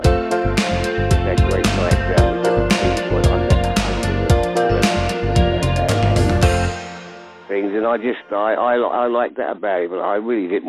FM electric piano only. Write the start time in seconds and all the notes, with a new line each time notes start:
Already playing: F4 A4 C5 E5 F5
0.04 F4 A4 C5 F5
0.31 F4 A4 C5 F5
2.17 F4 A#4 D5 F5
2.43 F4 A#4 C5 F5
2.50 D5
4.30 F4 A#4 D5 F5
4.55 F4 A#4 D5 F5
6.43 F2 F4 A4 C5 F5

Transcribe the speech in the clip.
I just had great nights out with different people, and I met hundreds of celebrities and and and, and things, and I just I I I liked that about it, but I really didn't